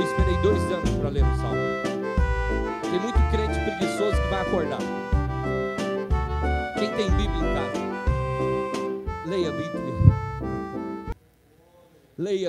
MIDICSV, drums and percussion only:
0, 0, Header, 1, 2, 480
1, 0, Start_track
1, 0, Key_signature, 0, "major"
1, 0, Tempo, 328228
1, 279, Time_signature, 3, 2, 24, 8
1, 11798, Tempo, 334076
1, 16189, End_track
2, 0, Start_track
2, 0, Title_t, "Drums"
2, 272, Note_on_c, 9, 42, 50
2, 276, Note_on_c, 9, 36, 85
2, 418, Note_off_c, 9, 42, 0
2, 423, Note_off_c, 9, 36, 0
2, 765, Note_on_c, 9, 42, 48
2, 911, Note_off_c, 9, 42, 0
2, 1245, Note_on_c, 9, 38, 66
2, 1245, Note_on_c, 9, 42, 49
2, 1392, Note_off_c, 9, 38, 0
2, 1392, Note_off_c, 9, 42, 0
2, 1725, Note_on_c, 9, 42, 40
2, 1726, Note_on_c, 9, 36, 72
2, 1871, Note_off_c, 9, 42, 0
2, 1872, Note_off_c, 9, 36, 0
2, 2214, Note_on_c, 9, 42, 38
2, 2361, Note_off_c, 9, 42, 0
2, 2701, Note_on_c, 9, 38, 62
2, 2701, Note_on_c, 9, 42, 37
2, 2848, Note_off_c, 9, 38, 0
2, 2848, Note_off_c, 9, 42, 0
2, 3180, Note_on_c, 9, 36, 81
2, 3181, Note_on_c, 9, 42, 41
2, 3326, Note_off_c, 9, 36, 0
2, 3327, Note_off_c, 9, 42, 0
2, 3668, Note_on_c, 9, 42, 41
2, 3814, Note_off_c, 9, 42, 0
2, 4142, Note_on_c, 9, 38, 65
2, 4142, Note_on_c, 9, 42, 45
2, 4288, Note_off_c, 9, 38, 0
2, 4288, Note_off_c, 9, 42, 0
2, 4609, Note_on_c, 9, 42, 54
2, 4614, Note_on_c, 9, 36, 74
2, 4755, Note_off_c, 9, 42, 0
2, 4760, Note_off_c, 9, 36, 0
2, 5094, Note_on_c, 9, 42, 40
2, 5240, Note_off_c, 9, 42, 0
2, 5573, Note_on_c, 9, 38, 64
2, 5573, Note_on_c, 9, 42, 40
2, 5719, Note_off_c, 9, 38, 0
2, 5719, Note_off_c, 9, 42, 0
2, 6047, Note_on_c, 9, 36, 76
2, 6051, Note_on_c, 9, 42, 40
2, 6193, Note_off_c, 9, 36, 0
2, 6197, Note_off_c, 9, 42, 0
2, 6533, Note_on_c, 9, 42, 45
2, 6679, Note_off_c, 9, 42, 0
2, 7012, Note_on_c, 9, 38, 50
2, 7012, Note_on_c, 9, 42, 42
2, 7159, Note_off_c, 9, 38, 0
2, 7159, Note_off_c, 9, 42, 0
2, 7495, Note_on_c, 9, 36, 76
2, 7502, Note_on_c, 9, 42, 45
2, 7642, Note_off_c, 9, 36, 0
2, 7648, Note_off_c, 9, 42, 0
2, 7979, Note_on_c, 9, 42, 41
2, 8126, Note_off_c, 9, 42, 0
2, 8454, Note_on_c, 9, 38, 68
2, 8454, Note_on_c, 9, 42, 45
2, 8600, Note_off_c, 9, 38, 0
2, 8600, Note_off_c, 9, 42, 0
2, 8929, Note_on_c, 9, 42, 41
2, 8932, Note_on_c, 9, 36, 78
2, 9075, Note_off_c, 9, 42, 0
2, 9079, Note_off_c, 9, 36, 0
2, 9414, Note_on_c, 9, 42, 42
2, 9561, Note_off_c, 9, 42, 0
2, 9900, Note_on_c, 9, 38, 61
2, 9900, Note_on_c, 9, 42, 39
2, 10046, Note_off_c, 9, 38, 0
2, 10046, Note_off_c, 9, 42, 0
2, 10368, Note_on_c, 9, 36, 80
2, 10372, Note_on_c, 9, 42, 38
2, 10514, Note_off_c, 9, 36, 0
2, 10518, Note_off_c, 9, 42, 0
2, 10849, Note_on_c, 9, 42, 40
2, 10995, Note_off_c, 9, 42, 0
2, 11320, Note_on_c, 9, 38, 50
2, 11320, Note_on_c, 9, 42, 39
2, 11467, Note_off_c, 9, 38, 0
2, 11467, Note_off_c, 9, 42, 0
2, 11801, Note_on_c, 9, 42, 40
2, 11802, Note_on_c, 9, 36, 86
2, 11945, Note_off_c, 9, 36, 0
2, 11945, Note_off_c, 9, 42, 0
2, 12283, Note_on_c, 9, 42, 43
2, 12426, Note_off_c, 9, 42, 0
2, 12762, Note_on_c, 9, 38, 62
2, 12762, Note_on_c, 9, 42, 41
2, 12906, Note_off_c, 9, 38, 0
2, 12906, Note_off_c, 9, 42, 0
2, 16189, End_track
0, 0, End_of_file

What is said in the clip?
esperei dois anos para ler um salmo. Tem muito crente preguiçoso que vai acordar. Quem tem Bíblia em casa? Leia a Bíblia. Leia